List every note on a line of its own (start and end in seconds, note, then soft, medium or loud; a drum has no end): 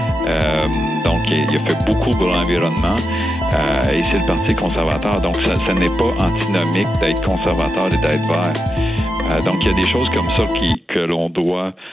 0.00 0.40 A3 medium
0.00 0.63 C4 medium
0.00 0.19 E4 medium
0.00 8.94 E4 medium
0.00 8.94 C5 medium
0.00 1.69 E5 medium
0.00 8.94 A5 medium
0.00 0.37 B5 medium
0.09 0.32 A1 loud
0.09 kick loud
0.19 1.91 E4 medium
0.30 0.40 G1 loud
0.30 closed hi-hat medium
0.41 0.62 A1 loud
0.41 1.04 A3 loud
0.41 1.66 A5 loud
0.41 kick loud
0.41 closed hi-hat medium
0.62 0.83 A1 loud
0.62 1.48 C4 medium
0.73 closed hi-hat medium
1.05 1.77 A2 loud
1.05 1.26 A3 medium
1.05 kick medium
1.05 closed hi-hat medium
1.26 2.12 A3 medium
1.26 closed hi-hat medium
1.48 2.34 C4 medium
1.48 cross-stick loud
1.59 closed hi-hat medium
1.69 3.41 E5 loud
1.69 1.90 G5 medium
1.69 finger snap loud
1.69 snare loud
1.69 closed hi-hat medium
1.80 1.91 A1 loud
1.80 kick loud
1.80 closed hi-hat medium
1.91 2.12 A2 loud
1.91 3.63 E4 medium
1.91 2.11 A5 medium
1.91 kick loud
1.91 closed hi-hat medium
2.12 2.57 A1 loud
2.12 2.77 A3 loud
2.12 2.53 C6 loud
2.12 kick loud
2.12 closed hi-hat medium
2.34 3.20 C4 medium
2.34 cross-stick loud
2.45 closed hi-hat medium
2.55 2.76 E3 loud
2.55 3.80 B5 loud
2.77 3.38 E2 loud
2.77 2.98 A3 medium
2.77 kick medium
2.77 closed hi-hat medium
2.98 3.84 A3 medium
2.98 finger snap loud
2.98 snare loud
2.98 closed hi-hat medium
3.20 4.05 C4 medium
3.30 closed hi-hat medium
3.41 3.51 A1 loud
3.41 5.12 E5 loud
3.52 3.75 A1 loud
3.52 kick loud
3.63 5.34 E4 medium
3.73 3.83 B1 loud
3.73 closed hi-hat medium
3.84 4.04 A1 loud
3.84 4.47 A3 medium
3.84 4.66 A5 loud
3.84 kick loud
3.84 closed hi-hat medium
4.05 4.39 A1 loud
4.05 4.91 C4 medium
4.16 closed hi-hat medium
4.38 4.48 A2 loud
4.48 4.89 A1 loud
4.48 4.68 A3 medium
4.48 kick medium
4.48 closed hi-hat medium
4.59 closed hi-hat medium
4.69 5.54 A3 medium
4.69 closed hi-hat medium
4.91 5.12 A1 loud
4.91 5.76 C4 medium
4.91 kick loud
4.91 cross-stick loud
5.02 closed hi-hat medium
5.12 5.54 C2 loud
5.12 6.84 E5 loud
5.12 kick medium
5.12 closed hi-hat medium
5.23 closed hi-hat medium
5.34 7.05 E4 medium
5.34 5.54 E5 medium
5.34 snare loud
5.34 closed hi-hat medium
5.45 snare loud
5.55 6.00 A1 loud
5.55 6.19 A3 loud
5.55 5.96 C6 loud
5.55 kick loud
5.55 closed hi-hat medium
5.77 6.62 C4 medium
5.77 cross-stick loud
5.88 closed hi-hat medium
5.98 6.10 E2 loud
5.98 7.23 B5 medium
6.09 6.19 A1 loud
6.19 6.81 A2 loud
6.19 6.41 A3 medium
6.19 kick medium
6.19 closed hi-hat medium
6.41 7.26 A3 medium
6.41 finger snap loud
6.41 snare loud
6.41 closed hi-hat medium
6.62 7.48 C4 medium
6.73 closed hi-hat medium
6.84 6.94 A2 loud
6.84 8.55 E5 loud
6.95 7.18 A1 loud
6.95 kick loud
7.05 8.76 E4 medium
7.16 7.26 G1 loud
7.16 closed hi-hat medium
7.27 7.47 A1 loud
7.27 7.90 A3 loud
7.27 8.51 A5 loud
7.27 kick loud
7.27 closed hi-hat medium
7.48 7.69 A1 loud
7.48 8.33 C4 medium
7.59 closed hi-hat medium
7.90 8.63 A2 loud
7.90 8.12 A3 medium
7.90 kick medium
7.90 closed hi-hat medium
8.12 8.98 A3 medium
8.12 closed hi-hat medium
8.34 9.19 C4 medium
8.34 cross-stick loud
8.44 closed hi-hat medium
8.55 10.27 E5 loud
8.55 8.76 G5 medium
8.55 finger snap loud
8.55 snare loud
8.55 closed hi-hat medium
8.66 8.76 A1 loud
8.66 kick loud
8.66 closed hi-hat medium
8.77 8.97 A2 loud
8.77 10.48 E4 medium
8.77 8.97 A5 medium
8.77 kick loud
8.77 closed hi-hat medium
8.98 9.43 A1 loud
8.98 9.62 A3 loud
8.98 10.75 E4 medium
8.98 10.75 C5 medium
8.98 10.75 A5 medium
8.98 9.38 C6 loud
8.98 kick loud
8.98 closed hi-hat medium
9.20 10.05 C4 medium
9.20 cross-stick loud
9.30 closed hi-hat medium
9.41 9.61 E3 loud
9.41 10.66 B5 loud
9.62 10.24 E2 loud
9.62 9.83 A3 medium
9.62 kick medium
9.62 closed hi-hat medium
9.83 10.69 A3 medium
9.83 finger snap loud
9.83 snare loud
9.83 closed hi-hat medium
10.06 10.75 C4 medium
10.16 closed hi-hat medium
10.27 10.37 A1 loud
10.27 10.75 E5 loud
10.37 10.60 A1 loud
10.37 kick loud
10.49 10.75 E4 medium
10.59 10.69 B1 loud
10.59 closed hi-hat medium
10.69 10.75 A1 loud
10.69 10.75 A3 loud
10.69 10.75 A5 loud
10.69 kick loud
10.69 closed hi-hat medium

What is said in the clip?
Donc, il, a fait beaucoup pour l'environnement et c'est le Parti conservateur. Donc, ce n'est pas antinomique d'être conservateur et d'être vert. Euh, donc, il y a des choses comme ça qui, que l'on doit